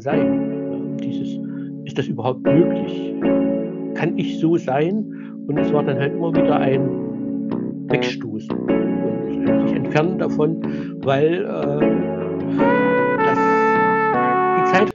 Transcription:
0.10 2.40 D3 medium
0.10 2.41 F#3 medium
0.10 2.41 A3 medium
0.10 2.42 C#4 loud
2.45 3.19 E3 medium
2.45 3.19 F#3 medium
2.45 3.19 A3 medium
2.45 3.20 C#4 loud
3.21 5.52 E3 medium
3.21 5.52 F#3 medium
3.21 5.53 A3 medium
3.21 5.53 C#4 loud
5.56 6.30 E3 medium
5.56 6.30 F#3 medium
5.56 6.31 A3 medium
5.56 6.31 C#4 loud
6.33 6.68 B1 loud
6.33 8.64 D3 medium
6.33 8.64 F#3 medium
6.33 8.65 A3 medium
6.33 8.65 C#4 loud
6.74 7.28 B1 medium
7.52 7.69 B1 medium
7.90 8.08 B2 loud
8.50 9.28 B1 loud
8.68 9.42 E3 medium
8.68 9.42 F#3 medium
8.68 9.42 A3 medium
8.68 9.43 C#4 loud
9.28 9.44 D2 medium
9.45 9.79 D2 loud
9.45 11.75 E3 medium
9.45 11.76 F#3 medium
9.45 11.76 A3 medium
9.45 11.77 C#4 loud
9.86 10.39 D2 medium
10.64 10.81 D2 medium
11.03 11.20 A1 medium
11.62 12.01 D2 loud
11.80 12.54 E3 loud
11.80 12.54 F#3 medium
11.80 12.54 A3 medium
11.80 12.55 C#4 loud
12.01 12.42 F#2 loud
12.40 12.55 A1 medium
12.57 12.91 B1 medium
12.57 14.87 D3 medium
12.57 14.88 F#3 medium
12.57 14.88 A3 medium
12.57 14.89 C#4 loud
12.57 13.14 B4 loud
12.98 13.51 B1 medium
13.18 13.35 A4 loud
13.36 14.15 A4 loud
13.75 13.92 B1 medium
14.14 14.31 B2 medium
14.14 14.90 F#4 loud
14.74 14.91 B1 medium

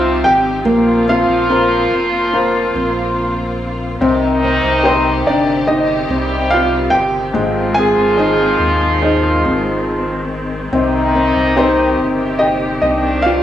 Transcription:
0.00 0.24 C2 loud
0.00 0.23 C3 medium
0.00 0.61 C3 medium
0.00 0.65 C3 medium
0.00 0.22 C4 medium
0.00 0.68 C4 medium
0.00 1.07 C4 medium
0.00 3.96 C4 medium
0.00 0.61 D#4 medium
0.00 0.68 D#4 soft
0.00 0.74 D#4 medium
0.00 0.22 F4 medium
0.00 0.61 G4 medium
0.00 0.68 G4 medium
0.00 0.75 G4 medium
0.00 0.25 F5 loud
0.23 0.62 G#1 loud
0.23 1.05 G4 medium
0.23 1.10 G5 loud
0.64 1.24 A#1 loud
0.64 3.55 F3 medium
0.64 4.01 A#3 medium
0.64 3.97 A#3 medium
0.64 3.98 A#3 medium
0.64 3.54 F4 loud
0.64 3.98 F4 medium
1.08 1.49 C4 medium
1.08 3.57 F4 medium
1.08 3.56 F5 loud
1.28 1.87 A#1 loud
1.49 2.75 C4 medium
1.49 2.31 F4 medium
1.49 2.32 F4 medium
1.49 2.31 A#4 medium
1.49 4.10 A#4 medium
1.49 2.31 C5 medium
1.91 2.71 F1 loud
2.33 4.09 F4 medium
2.33 3.15 F4 medium
2.33 3.15 A#4 medium
2.33 3.15 C5 medium
2.75 3.97 A#1 loud
2.75 4.44 C4 medium
4.00 4.59 C2 loud
4.00 7.35 C3 medium
4.00 7.31 C3 medium
4.00 5.65 D#3 medium
4.00 13.43 D#3 medium
4.00 7.30 C4 medium
4.00 13.43 C4 medium
4.00 5.65 D#4 loud
4.00 7.32 G4 medium
4.44 4.85 C4 medium
4.63 5.22 C2 loud
4.83 6.10 C4 medium
4.83 5.65 G4 medium
4.83 7.44 G4 medium
4.83 5.65 C5 medium
4.83 5.28 C5 medium
4.83 5.65 G5 medium
4.87 5.25 C4 medium
5.26 6.05 G1 loud
5.26 5.65 D5 medium
5.30 5.67 D4 medium
5.67 8.18 D#4 medium
5.67 6.48 G4 medium
5.67 6.48 C5 medium
5.67 6.54 D#5 loud
5.67 6.49 D#5 medium
5.71 6.49 D#4 medium
6.09 6.88 C2 medium
6.09 6.91 G3 medium
6.09 7.76 C4 medium
6.09 6.91 G4 medium
6.51 6.91 F4 medium
6.51 6.89 F5 loud
6.90 7.31 G1 loud
6.90 7.78 G5 loud
6.95 7.73 G4 medium
7.34 7.93 G#1 loud
7.34 10.72 G#2 medium
7.34 10.25 F3 medium
7.34 10.67 G#3 medium
7.34 10.68 G#3 medium
7.34 10.25 F4 loud
7.75 8.18 C4 medium
7.75 10.24 G#5 loud
7.79 10.27 G#4 medium
7.97 8.56 G#1 loud
8.16 9.44 C4 medium
8.16 9.02 D#4 medium
8.16 8.99 G#4 medium
8.16 10.81 G#4 medium
8.16 8.99 C5 soft
8.16 8.99 D#5 medium
8.59 9.45 D#2 medium
9.02 11.57 D#4 medium
9.02 9.84 G#4 medium
9.02 9.84 C5 soft
9.02 9.84 D#5 medium
9.44 10.68 G#1 loud
9.44 11.15 C4 medium
10.72 11.32 C2 loud
10.72 13.43 C3 medium
10.72 12.38 D#3 medium
10.72 13.43 C4 medium
10.72 12.38 D#4 medium
10.72 13.43 G4 medium
11.15 11.56 C4 medium
11.36 11.95 C2 medium
11.56 12.82 C4 medium
11.56 12.38 C4 medium
11.56 12.41 D#4 medium
11.56 12.38 G4 medium
11.56 13.43 G4 medium
11.56 12.43 C5 medium
11.56 12.38 C5 soft
11.56 12.38 D#5 medium
11.99 12.79 G1 loud
12.39 12.80 D#4 medium
12.39 13.21 G4 medium
12.39 13.21 C5 soft
12.39 12.79 D#5 medium
12.39 13.22 G5 medium
12.82 13.43 C2 loud
12.82 13.43 D#3 medium
12.82 13.43 C4 medium
12.82 13.43 D4 medium
12.82 13.23 D#4 medium
12.82 13.25 D#5 medium
13.22 13.43 F4 medium
13.22 13.43 F5 loud

